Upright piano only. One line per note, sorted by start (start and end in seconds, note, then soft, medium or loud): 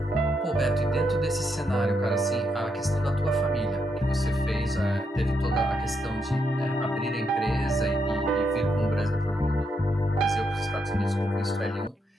0.12 0.16 D#5 medium
0.16 0.53 E5 medium
0.55 0.92 D5 medium
0.91 0.95 A#4 medium
0.96 1.69 B4 medium
1.73 2.09 B4 medium
2.10 3.21 D5 medium
3.27 4.76 D5 medium
5.51 5.56 F#5 medium
5.56 7.26 G5 medium
7.28 7.66 G5 medium
7.69 8.25 D5 medium
8.26 8.99 D4 medium
8.26 9.02 B4 medium
10.17 10.21 F#5 medium
10.17 11.87 G5 loud